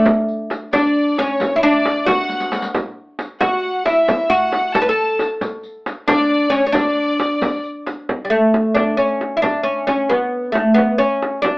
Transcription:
0.05 riq, frame drum
0.28 riq
0.50 riq, frame drum
0.73 D4 D5, riq, frame drum
1.16 C#4 C#5 D5, riq, frame drum
1.28 C#5
1.40 riq, frame drum
1.56 E4
1.62 D4 D5, riq
1.85 riq, frame drum
2.06 F#4 F#5, riq, frame drum
2.29 riq
2.40 riq
2.52 riq, frame drum
2.62 riq
2.74 riq, frame drum
3.19 riq, frame drum
3.40 F#4 F#5, riq, frame drum
3.85 E4 E5, riq, frame drum
4.08 riq, frame drum
4.30 F#4 F#5, riq
4.52 riq, frame drum
4.73 A4 A5, riq, frame drum
4.82 B4
4.88 A4 A5
5.19 riq, frame drum
5.41 riq, frame drum
5.63 riq
5.86 riq, frame drum
6.08 D4 D5, riq, frame drum
6.31 D5
6.50 C#4 C#5, riq
6.67 C#4
6.72 D4 D5, riq, frame drum
7.20 riq, frame drum
7.41 riq, frame drum
7.52 riq
7.63 riq
7.87 riq, frame drum
8.09 frame drum
8.25 G3
8.30 A3
8.54 frame drum
8.75 D4, frame drum
8.97 C#4
9.21 frame drum
9.37 E4
9.42 D4, frame drum
9.63 C#4
9.87 C#4, frame drum
10.09 B3, frame drum
10.52 A3, frame drum
10.74 B3, frame drum
10.98 C#4
11.22 frame drum
11.42 D4, frame drum

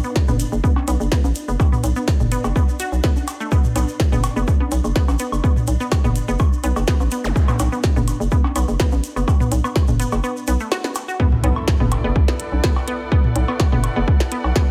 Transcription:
Already playing: D4
0.04 B3, shaker
0.16 kick, snare, shaker
0.28 F#1 B3, mid tom, high conga, shaker
0.40 closed hi-hat, shaker
0.52 F#1, shaker
0.64 B3, kick, shaker
0.76 cowbell, high conga
0.88 B1 B3, closed hi-hat, shaker
1.00 F#1, shaker
1.12 B3, kick, snare, shaker
1.24 A1, high conga, shaker
1.35 closed hi-hat, shaker
1.48 F#1 B3, shaker
1.60 kick, cowbell, shaker
1.72 B3, mid tom, shaker
1.84 B1, closed hi-hat, shaker
1.96 B3, shaker
2.08 kick, snare, shaker
2.20 F#1, mid tom, shaker
2.32 B3, closed hi-hat, shaker
2.44 F#1, cowbell, shaker
2.56 B3, kick, shaker
2.69 shaker
2.80 F#4, closed hi-hat, shaker
2.92 B1, shaker
3.04 B3, kick, snare, shaker
3.16 high conga, shaker
3.28 closed hi-hat, cowbell, shaker
3.40 A3, shaker
3.51 B3, kick, shaker
3.64 mid tom, shaker
3.76 B1 B3, closed hi-hat, high woodblock, shaker
3.88 shaker
4.00 kick, snare, shaker
4.12 F#1 B3, mid tom, high conga, shaker
4.24 closed hi-hat, cowbell, high woodblock, shaker
4.36 F#1 B3, shaker
4.48 kick, shaker
4.60 B3, high conga
4.72 B1, closed hi-hat, shaker
4.84 F#1, high woodblock, shaker
4.96 B3, kick, snare, shaker
5.08 A1, cowbell, high conga, shaker
5.19 B3, closed hi-hat, shaker
5.32 F#1, high woodblock, shaker
5.44 B3, kick, shaker
5.56 mid tom, shaker
5.67 B1, closed hi-hat, shaker
5.80 B3, shaker
5.92 kick, snare, cowbell, high woodblock, shaker
6.04 F#1 B3, mid tom, shaker
6.16 closed hi-hat, shaker
6.28 F#1 B3, shaker
6.39 kick, high woodblock, shaker
6.53 shaker
6.64 B1 B3, closed hi-hat, shaker
6.76 F#1, cowbell, shaker
6.88 B3, kick, snare, shaker
7.00 A1, high woodblock, shaker
7.11 B3, closed hi-hat, shaker
7.24 F#1, zap, shaker
7.36 kick, shaker
7.48 B3, mid tom, high woodblock, shaker
7.59 B1, closed hi-hat, cowbell, shaker
7.72 B3, shaker
7.84 kick, snare, shaker
7.96 F#1 B3, mid tom, high conga, shaker
8.08 closed hi-hat, high woodblock, shaker
8.20 F#1, shaker
8.31 B3, kick, shaker
8.44 cowbell, high conga
8.56 B1 B3, closed hi-hat, high woodblock, shaker
8.68 F#1, shaker
8.80 B3, kick, snare, shaker
8.92 A1, high conga, shaker
9.04 closed hi-hat, shaker
9.16 F#1 B3, high woodblock, shaker
9.28 kick, cowbell, shaker
9.40 B3, mid tom, shaker
9.52 B1, closed hi-hat, shaker
9.64 B3, high woodblock, shaker
9.76 kick, snare, shaker
9.88 F#1, mid tom, high conga, shaker
10.00 B3, closed hi-hat, shaker
10.12 F#1, cowbell, shaker
10.24 B3, high woodblock, shaker
10.37 shaker
10.47 B1 B3, closed hi-hat, shaker
10.60 A3, shaker
10.72 F#4, snare, high woodblock, shaker
10.84 B3, snare, high conga, shaker
10.95 closed hi-hat, cowbell, shaker
11.08 F#4, shaker
11.20 B3 E4, kick, impact
11.30 A4, mid tom
11.44 B1 B3, closed hi-hat
11.56 high woodblock
11.68 kick, snare
11.80 F#1 B3, mid tom, high conga
11.92 D5, closed hi-hat, cowbell, high woodblock
12.04 F#1 B3
12.16 kick
12.28 B3, snare
12.34 F#5
12.40 closed hi-hat
12.52 B1, high conga
12.64 B3, kick, snare
12.76 cowbell
12.88 B3, closed hi-hat
13.12 B3, kick
13.24 mid tom
13.36 B1, closed hi-hat
13.48 B3, high woodblock
13.60 kick, snare, cowbell
13.72 F#1 B3, mid tom, high conga
13.84 closed hi-hat, high woodblock
13.96 F#1 B3
14.08 kick
14.20 snare
14.32 B3, closed hi-hat
14.44 B1, cowbell
14.56 B3, kick, snare

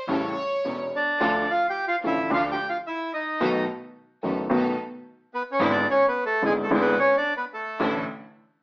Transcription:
0.07 A1 A2 C#3 G3 A3 C#4 E4 G4 A4 C#5
0.65 E1 E2 C#4 G4 A4
0.95 D4 D5
1.20 D2 D3 F3 A3 D4 F4 A4
1.51 F4 F5
1.70 G4 G5
1.88 F4 F5
2.04 A1 A2 D3 F3 A3 D4 E4 F4 A4 E5
2.30 D2 D3 F3 A3 D4 F4 A4 F5
2.34 F4
2.51 G4 G5
2.69 F4 F5
2.87 E4 E5
3.14 D#4 D#5
3.41 B1 B2 D#3 A3 B3 D#4 F#4 A4
4.23 F#1 F#2 D#3 A3 B3 D#4 F#4 A4
4.49 B1 B2 D#3 A3 B3 D#4 F#4 A4
5.34 B3 B4
5.52 C#4 C#5
5.59 G#1 G#2 D3 G#3 B3 D4 E4
5.70 D4 D5
5.90 C#4 C#5
6.08 B3 B4
6.26 A3 A4
6.42 G#1 G#2 D3 G#3 B3 D4 E4 G#4
6.63 A3 A4
6.69 G#1 G#2 D3 G#3 B3 D4 E4
6.81 B3 B4
6.99 C#4 C#5
7.17 D4 D5
7.37 B3 B4
7.54 A3 A4
7.79 A1 A2 D3 E3 A3 D4 E4

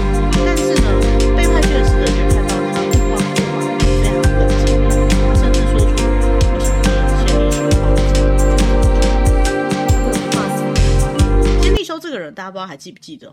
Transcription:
Already playing: G1 D3 G3 A#3 D4 F4 G4 A#4
0.14 shaker
0.31 D4 F4 G4, snare, closed hi-hat
0.36 C5
0.57 closed hi-hat, triangle, shaker
0.73 A#3 D4 F4, closed hi-hat, shaker
0.78 G1 G4, snare
0.82 A#4
1.01 snare, shaker
1.20 closed hi-hat
1.43 triangle, shaker
1.62 G4, snare, closed hi-hat, shaker
1.87 kick, shaker
2.07 snare, closed hi-hat
2.30 kick, shaker
2.49 G3, closed hi-hat, shaker
2.73 snare, shaker
2.91 kick, closed hi-hat, triangle
3.17 snare, shaker
3.36 A#3, snare, closed hi-hat, shaker
3.61 shaker
3.79 F1 D4 F4 G4, open hi-hat
3.83 C5
4.04 shaker
4.21 G1 C4 D4 F4 G4, kick, closed hi-hat, shaker
4.27 A#4 C5
4.48 snare, shaker
4.67 closed hi-hat
4.90 triangle, shaker
5.10 G3, snare, closed hi-hat, shaker
5.35 kick, shaker
5.54 closed hi-hat
5.79 kick, shaker
5.98 A#3, closed hi-hat, shaker
6.21 shaker
6.41 kick, closed hi-hat
6.65 triangle, shaker
6.83 G4, snare, closed hi-hat, shaker
7.08 shaker
7.27 D4 F4 A#4, closed hi-hat
7.32 D5
7.52 closed hi-hat, triangle, shaker
7.68 D4 F4 G4, kick, closed hi-hat
7.72 G1 G3 A#4, shaker
7.77 C5
7.96 snare, shaker
8.15 closed hi-hat
8.39 triangle, shaker
8.58 A#3, snare, closed hi-hat, shaker
8.82 kick, shaker
9.02 snare, closed hi-hat
9.26 kick, shaker
9.45 G4, closed hi-hat, shaker
9.70 snare, shaker
9.88 kick, closed hi-hat, triangle
10.13 snare, shaker
10.32 G3, snare, closed hi-hat, shaker
10.57 shaker
10.76 F1, open hi-hat
10.99 shaker
11.16 D3 G3 D4 F4, kick, closed hi-hat, shaker
11.20 G1 G4
11.25 A#4
11.42 snare, shaker
11.63 closed hi-hat

